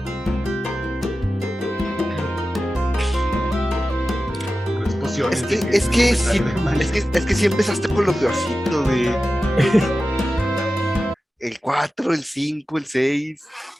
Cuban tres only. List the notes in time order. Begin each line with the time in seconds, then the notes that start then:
0.07 C4
0.45 G4
0.65 C4
1.03 G4
1.42 C4
1.61 G4
1.99 D#4
2.18 C5
2.38 D#4
2.76 C5
2.94 D#4
3.14 C4
3.52 G4
3.71 C4
4.09 G4
4.47 C4
4.66 G4
5.05 D#4
5.24 C5
5.43 D#4
5.81 C5
6.00 D#4
6.19 C4
6.57 G4
6.75 C4
7.13 G4
7.51 C4
7.70 G4
8.09 D#4
8.47 D#4
8.85 C5
9.04 F4
9.23 C5
9.62 G4
9.81 C4
10.19 E4
10.58 C4
10.77 E4